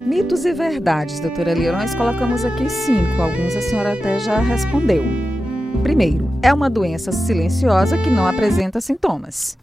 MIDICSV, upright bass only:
0, 0, Header, 1, 2, 480
1, 0, Start_track
1, 0, Key_signature, 0, "minor"
1, 0, Tempo, 692042
1, 1096, Time_signature, 4, 2, 24, 8
1, 5966, End_track
2, 0, Start_track
2, 0, Title_t, "Upright bass"
2, 0, Program_c, 0, 32
2, 1096, Note_on_c, 0, 36, 72
2, 1848, Note_off_c, 0, 36, 0
2, 2065, Note_on_c, 0, 36, 84
2, 2251, Note_off_c, 0, 36, 0
2, 2303, Note_on_c, 0, 36, 77
2, 2489, Note_off_c, 0, 36, 0
2, 2546, Note_on_c, 0, 48, 74
2, 2918, Note_off_c, 0, 48, 0
2, 3030, Note_on_c, 0, 36, 71
2, 3775, Note_off_c, 0, 36, 0
2, 3985, Note_on_c, 0, 36, 85
2, 4170, Note_off_c, 0, 36, 0
2, 4230, Note_on_c, 0, 36, 71
2, 4412, Note_off_c, 0, 36, 0
2, 4463, Note_on_c, 0, 40, 79
2, 4833, Note_off_c, 0, 40, 0
2, 4941, Note_on_c, 0, 41, 84
2, 5680, Note_off_c, 0, 41, 0
2, 5894, Note_on_c, 0, 41, 87
2, 5966, Note_off_c, 0, 41, 0
2, 5966, End_track
0, 0, End_of_file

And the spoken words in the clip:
Mitos e verdades, doutora Lia. Nós colocamos aqui cinco. Alguns a senhora até já respondeu. Primeiro, é uma doença silenciosa que não apresenta sintomas.